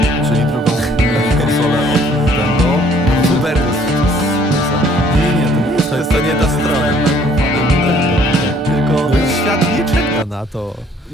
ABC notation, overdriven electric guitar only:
X:1
M:4/4
L:1/16
Q:1/4=94
K:Dmix
V:1 name="Overdriven electric guitar" clef=bass
D, D,2 z3 A,2 D, D,4 D, C,2 | =F,3 C,2 z F, A, D, F, G,2 D,2 F,2 | D, D,2 z3 A,2 D, D,4 D, C,2 | =F,3 C,2 z D,2 z C F,3 D, A,2 |]